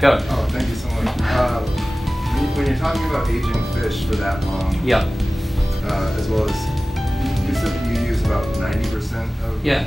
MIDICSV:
0, 0, Header, 1, 7, 480
1, 0, Start_track
1, 0, Tempo, 588235
1, 972, Time_signature, 4, 2, 24, 8
1, 7299, End_track
2, 0, Start_track
2, 0, Title_t, "Grand piano"
2, 0, Program_c, 0, 0
2, 1443, Note_on_c, 0, 81, 88
2, 1688, Note_on_c, 0, 83, 96
2, 1695, Note_off_c, 0, 81, 0
2, 1832, Note_off_c, 0, 83, 0
2, 1842, Note_on_c, 0, 81, 88
2, 1930, Note_on_c, 0, 79, 90
2, 1933, Note_off_c, 0, 81, 0
2, 2378, Note_off_c, 0, 79, 0
2, 2412, Note_on_c, 0, 83, 101
2, 2564, Note_on_c, 0, 85, 103
2, 2569, Note_off_c, 0, 83, 0
2, 2618, Note_off_c, 0, 85, 0
2, 2799, Note_on_c, 0, 86, 96
2, 4296, Note_off_c, 0, 86, 0
2, 5290, Note_on_c, 0, 81, 106
2, 5656, Note_off_c, 0, 81, 0
2, 5684, Note_on_c, 0, 79, 116
2, 6131, Note_off_c, 0, 79, 0
2, 6162, Note_on_c, 0, 76, 107
2, 6488, Note_on_c, 0, 74, 88
2, 6501, Note_off_c, 0, 76, 0
2, 6543, Note_off_c, 0, 74, 0
2, 6730, Note_on_c, 0, 73, 87
2, 7299, Note_off_c, 0, 73, 0
2, 7299, End_track
3, 0, Start_track
3, 0, Title_t, "Tonewheel organ"
3, 0, Program_c, 1, 16
3, 966, Note_on_c, 1, 64, 105
3, 969, Note_on_c, 1, 67, 94
3, 969, Note_on_c, 1, 71, 92
3, 970, Note_on_c, 1, 74, 114
3, 1126, Note_off_c, 1, 64, 0
3, 1128, Note_off_c, 1, 67, 0
3, 1128, Note_off_c, 1, 71, 0
3, 1128, Note_off_c, 1, 74, 0
3, 1358, Note_on_c, 1, 64, 71
3, 1361, Note_on_c, 1, 67, 71
3, 1363, Note_on_c, 1, 71, 69
3, 1365, Note_on_c, 1, 74, 83
3, 1457, Note_off_c, 1, 64, 0
3, 1459, Note_off_c, 1, 67, 0
3, 1460, Note_off_c, 1, 71, 0
3, 1460, Note_off_c, 1, 74, 0
3, 1924, Note_on_c, 1, 64, 89
3, 1927, Note_on_c, 1, 67, 77
3, 1927, Note_on_c, 1, 71, 84
3, 1929, Note_on_c, 1, 74, 94
3, 2085, Note_off_c, 1, 64, 0
3, 2087, Note_off_c, 1, 67, 0
3, 2087, Note_off_c, 1, 71, 0
3, 2088, Note_off_c, 1, 74, 0
3, 2319, Note_on_c, 1, 64, 72
3, 2319, Note_on_c, 1, 67, 71
3, 2320, Note_on_c, 1, 71, 75
3, 2324, Note_on_c, 1, 74, 85
3, 2417, Note_off_c, 1, 64, 0
3, 2418, Note_off_c, 1, 67, 0
3, 2418, Note_off_c, 1, 71, 0
3, 2420, Note_off_c, 1, 74, 0
3, 2885, Note_on_c, 1, 67, 90
3, 2886, Note_on_c, 1, 64, 101
3, 2887, Note_on_c, 1, 71, 92
3, 2890, Note_on_c, 1, 74, 119
3, 3115, Note_off_c, 1, 64, 0
3, 3115, Note_off_c, 1, 67, 0
3, 3115, Note_off_c, 1, 71, 0
3, 3117, Note_off_c, 1, 74, 0
3, 3604, Note_on_c, 1, 64, 78
3, 3606, Note_on_c, 1, 67, 70
3, 3607, Note_on_c, 1, 71, 68
3, 3609, Note_on_c, 1, 74, 84
3, 3765, Note_off_c, 1, 64, 0
3, 3766, Note_off_c, 1, 67, 0
3, 3767, Note_off_c, 1, 71, 0
3, 3768, Note_off_c, 1, 74, 0
3, 3996, Note_on_c, 1, 64, 79
3, 3998, Note_on_c, 1, 67, 74
3, 3999, Note_on_c, 1, 71, 72
3, 4001, Note_on_c, 1, 74, 89
3, 4096, Note_off_c, 1, 64, 0
3, 4097, Note_off_c, 1, 67, 0
3, 4098, Note_off_c, 1, 71, 0
3, 4099, Note_off_c, 1, 74, 0
3, 4565, Note_on_c, 1, 64, 74
3, 4569, Note_on_c, 1, 67, 69
3, 4570, Note_on_c, 1, 71, 72
3, 4571, Note_on_c, 1, 74, 83
3, 4726, Note_off_c, 1, 64, 0
3, 4728, Note_off_c, 1, 67, 0
3, 4729, Note_off_c, 1, 71, 0
3, 4729, Note_off_c, 1, 74, 0
3, 7299, End_track
4, 0, Start_track
4, 0, Title_t, "Tine electric piano"
4, 0, Program_c, 2, 4
4, 0, Control_c, 2, 64, 127
4, 0, Note_on_c, 2, 57, 72
4, 0, Note_on_c, 2, 61, 60
4, 0, Note_on_c, 2, 64, 60
4, 0, Note_on_c, 2, 73, 74
4, 935, Note_off_c, 2, 57, 0
4, 938, Note_off_c, 2, 61, 0
4, 941, Note_off_c, 2, 64, 0
4, 944, Note_off_c, 2, 73, 0
4, 958, Note_on_c, 2, 55, 80
4, 965, Note_on_c, 2, 62, 78
4, 972, Note_on_c, 2, 64, 79
4, 977, Note_on_c, 2, 71, 89
4, 981, Control_c, 2, 64, 0
4, 1139, Control_c, 2, 64, 127
4, 2852, Note_off_c, 2, 55, 0
4, 2856, Note_off_c, 2, 62, 0
4, 2859, Note_off_c, 2, 64, 0
4, 2862, Note_off_c, 2, 71, 0
4, 2885, Note_on_c, 2, 55, 68
4, 2892, Note_on_c, 2, 62, 62
4, 2899, Note_on_c, 2, 64, 61
4, 2905, Note_on_c, 2, 61, 75
4, 4065, Note_off_c, 2, 55, 0
4, 4068, Note_off_c, 2, 62, 0
4, 4071, Note_off_c, 2, 64, 0
4, 4074, Note_off_c, 2, 61, 0
4, 4088, Note_on_c, 2, 55, 62
4, 4092, Note_on_c, 2, 62, 55
4, 4095, Note_on_c, 2, 64, 56
4, 4097, Note_on_c, 2, 71, 66
4, 4796, Note_off_c, 2, 62, 0
4, 4799, Note_off_c, 2, 64, 0
4, 4799, Note_on_c, 2, 57, 85
4, 4806, Note_on_c, 2, 62, 79
4, 4809, Note_on_c, 2, 64, 80
4, 4810, Note_off_c, 2, 55, 0
4, 4810, Note_off_c, 2, 71, 0
4, 4813, Note_on_c, 2, 66, 76
4, 4819, Note_on_c, 2, 71, 100
4, 4824, Control_c, 2, 64, 0
4, 4959, Control_c, 2, 64, 127
4, 5746, Note_off_c, 2, 57, 0
4, 5750, Note_off_c, 2, 62, 0
4, 5751, Note_off_c, 2, 64, 0
4, 5753, Note_off_c, 2, 66, 0
4, 5756, Note_off_c, 2, 71, 0
4, 5758, Note_on_c, 2, 59, 74
4, 5763, Note_on_c, 2, 62, 63
4, 5771, Note_on_c, 2, 67, 64
4, 5778, Note_on_c, 2, 74, 80
4, 5784, Control_c, 2, 64, 0
4, 5904, Control_c, 2, 64, 127
4, 6705, Note_off_c, 2, 59, 0
4, 6708, Note_off_c, 2, 62, 0
4, 6712, Note_off_c, 2, 67, 0
4, 6715, Note_on_c, 2, 57, 71
4, 6716, Note_off_c, 2, 74, 0
4, 6720, Note_on_c, 2, 61, 71
4, 6725, Note_on_c, 2, 64, 68
4, 6732, Note_on_c, 2, 67, 69
4, 6736, Note_on_c, 2, 71, 61
4, 6742, Control_c, 2, 64, 0
4, 6789, Note_on_c, 2, 73, 85
4, 6801, Note_off_c, 2, 71, 0
4, 6892, Control_c, 2, 64, 127
4, 7299, Note_off_c, 2, 57, 0
4, 7299, Note_off_c, 2, 61, 0
4, 7299, Note_off_c, 2, 64, 0
4, 7299, Note_off_c, 2, 67, 0
4, 7299, Note_off_c, 2, 73, 0
4, 7299, End_track
5, 0, Start_track
5, 0, Title_t, "Fingered electric bass"
5, 0, Program_c, 3, 33
5, 251, Note_on_c, 3, 37, 102
5, 430, Note_off_c, 3, 37, 0
5, 970, Note_on_c, 3, 28, 121
5, 1150, Note_off_c, 3, 28, 0
5, 1365, Note_on_c, 3, 31, 83
5, 1430, Note_off_c, 3, 31, 0
5, 1689, Note_on_c, 3, 28, 92
5, 1804, Note_off_c, 3, 28, 0
5, 2175, Note_on_c, 3, 35, 98
5, 2353, Note_off_c, 3, 35, 0
5, 2651, Note_on_c, 3, 31, 88
5, 2765, Note_off_c, 3, 31, 0
5, 2801, Note_on_c, 3, 27, 86
5, 2868, Note_off_c, 3, 27, 0
5, 2891, Note_on_c, 3, 28, 120
5, 3071, Note_off_c, 3, 28, 0
5, 3283, Note_on_c, 3, 28, 84
5, 3349, Note_off_c, 3, 28, 0
5, 3609, Note_on_c, 3, 31, 91
5, 3724, Note_off_c, 3, 31, 0
5, 3850, Note_on_c, 3, 40, 96
5, 3964, Note_off_c, 3, 40, 0
5, 4003, Note_on_c, 3, 28, 88
5, 4068, Note_off_c, 3, 28, 0
5, 4243, Note_on_c, 3, 30, 91
5, 4309, Note_off_c, 3, 30, 0
5, 4811, Note_on_c, 3, 38, 103
5, 4990, Note_off_c, 3, 38, 0
5, 5204, Note_on_c, 3, 33, 84
5, 5270, Note_off_c, 3, 33, 0
5, 5446, Note_on_c, 3, 38, 77
5, 5510, Note_off_c, 3, 38, 0
5, 5681, Note_on_c, 3, 38, 97
5, 5747, Note_off_c, 3, 38, 0
5, 5775, Note_on_c, 3, 31, 96
5, 5888, Note_off_c, 3, 31, 0
5, 6012, Note_on_c, 3, 43, 115
5, 6126, Note_off_c, 3, 43, 0
5, 6492, Note_on_c, 3, 31, 94
5, 6606, Note_off_c, 3, 31, 0
5, 6644, Note_on_c, 3, 32, 89
5, 6709, Note_off_c, 3, 32, 0
5, 6733, Note_on_c, 3, 33, 113
5, 6846, Note_off_c, 3, 33, 0
5, 7125, Note_on_c, 3, 33, 87
5, 7190, Note_off_c, 3, 33, 0
5, 7209, Note_on_c, 3, 35, 95
5, 7299, Note_off_c, 3, 35, 0
5, 7299, End_track
6, 0, Start_track
6, 0, Title_t, "Muted fingered electric bass strokes"
6, 1606, Note_on_c, 9, 29, 45
6, 1687, Note_off_c, 9, 29, 0
6, 2084, Note_on_c, 9, 29, 46
6, 2166, Note_off_c, 9, 29, 0
6, 3527, Note_on_c, 9, 29, 47
6, 3608, Note_off_c, 9, 29, 0
6, 7299, End_track
7, 0, Start_track
7, 0, Title_t, "Drums"
7, 8, Note_on_c, 9, 42, 73
7, 90, Note_off_c, 9, 42, 0
7, 159, Note_on_c, 9, 42, 58
7, 161, Note_on_c, 9, 38, 75
7, 241, Note_off_c, 9, 42, 0
7, 243, Note_off_c, 9, 38, 0
7, 250, Note_on_c, 9, 36, 92
7, 252, Note_on_c, 9, 42, 83
7, 331, Note_off_c, 9, 36, 0
7, 334, Note_off_c, 9, 42, 0
7, 403, Note_on_c, 9, 38, 70
7, 404, Note_on_c, 9, 42, 59
7, 484, Note_off_c, 9, 38, 0
7, 485, Note_off_c, 9, 42, 0
7, 490, Note_on_c, 9, 42, 78
7, 492, Note_on_c, 9, 38, 107
7, 572, Note_off_c, 9, 42, 0
7, 573, Note_off_c, 9, 38, 0
7, 647, Note_on_c, 9, 42, 52
7, 728, Note_off_c, 9, 42, 0
7, 736, Note_on_c, 9, 46, 73
7, 818, Note_off_c, 9, 46, 0
7, 882, Note_on_c, 9, 42, 62
7, 963, Note_off_c, 9, 42, 0
7, 970, Note_on_c, 9, 36, 121
7, 970, Note_on_c, 9, 42, 80
7, 1051, Note_off_c, 9, 36, 0
7, 1052, Note_off_c, 9, 42, 0
7, 1122, Note_on_c, 9, 42, 60
7, 1204, Note_off_c, 9, 42, 0
7, 1211, Note_on_c, 9, 42, 86
7, 1292, Note_off_c, 9, 42, 0
7, 1363, Note_on_c, 9, 36, 88
7, 1365, Note_on_c, 9, 42, 53
7, 1444, Note_off_c, 9, 36, 0
7, 1447, Note_off_c, 9, 42, 0
7, 1454, Note_on_c, 9, 38, 121
7, 1454, Note_on_c, 9, 42, 62
7, 1536, Note_off_c, 9, 38, 0
7, 1536, Note_off_c, 9, 42, 0
7, 1609, Note_on_c, 9, 42, 52
7, 1689, Note_on_c, 9, 36, 91
7, 1690, Note_off_c, 9, 42, 0
7, 1694, Note_on_c, 9, 46, 68
7, 1771, Note_off_c, 9, 36, 0
7, 1776, Note_off_c, 9, 46, 0
7, 1844, Note_on_c, 9, 36, 94
7, 1850, Note_on_c, 9, 42, 52
7, 1925, Note_off_c, 9, 36, 0
7, 1931, Note_off_c, 9, 42, 0
7, 1935, Note_on_c, 9, 42, 74
7, 2016, Note_off_c, 9, 42, 0
7, 2086, Note_on_c, 9, 42, 55
7, 2088, Note_on_c, 9, 38, 71
7, 2168, Note_off_c, 9, 42, 0
7, 2170, Note_off_c, 9, 38, 0
7, 2172, Note_on_c, 9, 36, 94
7, 2176, Note_on_c, 9, 42, 77
7, 2254, Note_off_c, 9, 36, 0
7, 2258, Note_off_c, 9, 42, 0
7, 2324, Note_on_c, 9, 38, 67
7, 2325, Note_on_c, 9, 42, 57
7, 2406, Note_off_c, 9, 38, 0
7, 2407, Note_off_c, 9, 42, 0
7, 2408, Note_on_c, 9, 42, 77
7, 2410, Note_on_c, 9, 38, 114
7, 2490, Note_off_c, 9, 42, 0
7, 2492, Note_off_c, 9, 38, 0
7, 2564, Note_on_c, 9, 42, 55
7, 2645, Note_off_c, 9, 42, 0
7, 2654, Note_on_c, 9, 46, 84
7, 2735, Note_off_c, 9, 46, 0
7, 2801, Note_on_c, 9, 42, 69
7, 2882, Note_off_c, 9, 42, 0
7, 2890, Note_on_c, 9, 36, 117
7, 2891, Note_on_c, 9, 42, 75
7, 2972, Note_off_c, 9, 36, 0
7, 2972, Note_off_c, 9, 42, 0
7, 3041, Note_on_c, 9, 42, 66
7, 3123, Note_off_c, 9, 42, 0
7, 3130, Note_on_c, 9, 42, 89
7, 3211, Note_off_c, 9, 42, 0
7, 3282, Note_on_c, 9, 36, 82
7, 3283, Note_on_c, 9, 42, 53
7, 3364, Note_off_c, 9, 36, 0
7, 3364, Note_off_c, 9, 42, 0
7, 3369, Note_on_c, 9, 38, 114
7, 3370, Note_on_c, 9, 42, 67
7, 3451, Note_off_c, 9, 38, 0
7, 3451, Note_off_c, 9, 42, 0
7, 3522, Note_on_c, 9, 42, 52
7, 3604, Note_off_c, 9, 42, 0
7, 3608, Note_on_c, 9, 36, 88
7, 3608, Note_on_c, 9, 46, 71
7, 3689, Note_off_c, 9, 46, 0
7, 3690, Note_off_c, 9, 36, 0
7, 3761, Note_on_c, 9, 36, 98
7, 3762, Note_on_c, 9, 42, 52
7, 3842, Note_off_c, 9, 36, 0
7, 3844, Note_off_c, 9, 42, 0
7, 3849, Note_on_c, 9, 42, 76
7, 3931, Note_off_c, 9, 42, 0
7, 3999, Note_on_c, 9, 42, 57
7, 4001, Note_on_c, 9, 38, 77
7, 4081, Note_off_c, 9, 42, 0
7, 4083, Note_off_c, 9, 38, 0
7, 4090, Note_on_c, 9, 36, 102
7, 4090, Note_on_c, 9, 42, 72
7, 4171, Note_off_c, 9, 36, 0
7, 4171, Note_off_c, 9, 42, 0
7, 4243, Note_on_c, 9, 38, 69
7, 4244, Note_on_c, 9, 42, 63
7, 4324, Note_off_c, 9, 38, 0
7, 4325, Note_off_c, 9, 42, 0
7, 4809, Note_on_c, 9, 54, 66
7, 4810, Note_on_c, 9, 36, 121
7, 4810, Note_on_c, 9, 42, 77
7, 4810, Note_on_c, 9, 49, 100
7, 4891, Note_off_c, 9, 42, 0
7, 4891, Note_off_c, 9, 49, 0
7, 4891, Note_off_c, 9, 54, 0
7, 4892, Note_off_c, 9, 36, 0
7, 4959, Note_on_c, 9, 42, 65
7, 5041, Note_off_c, 9, 42, 0
7, 5047, Note_on_c, 9, 42, 88
7, 5048, Note_on_c, 9, 54, 63
7, 5129, Note_off_c, 9, 42, 0
7, 5130, Note_off_c, 9, 54, 0
7, 5202, Note_on_c, 9, 36, 82
7, 5204, Note_on_c, 9, 42, 56
7, 5284, Note_off_c, 9, 36, 0
7, 5286, Note_off_c, 9, 42, 0
7, 5288, Note_on_c, 9, 54, 100
7, 5290, Note_on_c, 9, 38, 120
7, 5290, Note_on_c, 9, 42, 66
7, 5369, Note_off_c, 9, 54, 0
7, 5371, Note_off_c, 9, 38, 0
7, 5372, Note_off_c, 9, 42, 0
7, 5443, Note_on_c, 9, 42, 55
7, 5524, Note_off_c, 9, 42, 0
7, 5526, Note_on_c, 9, 54, 67
7, 5527, Note_on_c, 9, 36, 85
7, 5527, Note_on_c, 9, 46, 77
7, 5608, Note_off_c, 9, 46, 0
7, 5608, Note_off_c, 9, 54, 0
7, 5609, Note_off_c, 9, 36, 0
7, 5681, Note_on_c, 9, 36, 100
7, 5681, Note_on_c, 9, 42, 59
7, 5763, Note_off_c, 9, 36, 0
7, 5763, Note_off_c, 9, 42, 0
7, 5771, Note_on_c, 9, 42, 77
7, 5853, Note_off_c, 9, 42, 0
7, 5923, Note_on_c, 9, 42, 62
7, 5925, Note_on_c, 9, 38, 72
7, 6005, Note_off_c, 9, 42, 0
7, 6006, Note_off_c, 9, 38, 0
7, 6010, Note_on_c, 9, 54, 69
7, 6011, Note_on_c, 9, 36, 104
7, 6012, Note_on_c, 9, 42, 77
7, 6091, Note_off_c, 9, 54, 0
7, 6092, Note_off_c, 9, 36, 0
7, 6093, Note_off_c, 9, 42, 0
7, 6163, Note_on_c, 9, 38, 68
7, 6164, Note_on_c, 9, 42, 58
7, 6245, Note_off_c, 9, 38, 0
7, 6246, Note_off_c, 9, 42, 0
7, 6250, Note_on_c, 9, 54, 84
7, 6251, Note_on_c, 9, 42, 82
7, 6253, Note_on_c, 9, 38, 121
7, 6331, Note_off_c, 9, 54, 0
7, 6332, Note_off_c, 9, 42, 0
7, 6334, Note_off_c, 9, 38, 0
7, 6404, Note_on_c, 9, 42, 58
7, 6486, Note_off_c, 9, 42, 0
7, 6488, Note_on_c, 9, 54, 69
7, 6491, Note_on_c, 9, 46, 82
7, 6570, Note_off_c, 9, 54, 0
7, 6573, Note_off_c, 9, 46, 0
7, 6644, Note_on_c, 9, 42, 65
7, 6725, Note_off_c, 9, 42, 0
7, 6731, Note_on_c, 9, 36, 118
7, 6733, Note_on_c, 9, 42, 81
7, 6733, Note_on_c, 9, 54, 64
7, 6812, Note_off_c, 9, 36, 0
7, 6815, Note_off_c, 9, 42, 0
7, 6815, Note_off_c, 9, 54, 0
7, 6882, Note_on_c, 9, 42, 63
7, 6964, Note_off_c, 9, 42, 0
7, 6971, Note_on_c, 9, 42, 87
7, 6972, Note_on_c, 9, 54, 66
7, 7053, Note_off_c, 9, 42, 0
7, 7054, Note_off_c, 9, 54, 0
7, 7122, Note_on_c, 9, 36, 84
7, 7125, Note_on_c, 9, 42, 56
7, 7204, Note_off_c, 9, 36, 0
7, 7207, Note_off_c, 9, 42, 0
7, 7212, Note_on_c, 9, 54, 98
7, 7214, Note_on_c, 9, 38, 117
7, 7214, Note_on_c, 9, 42, 68
7, 7293, Note_off_c, 9, 54, 0
7, 7295, Note_off_c, 9, 38, 0
7, 7296, Note_off_c, 9, 42, 0
7, 7299, End_track
0, 0, End_of_file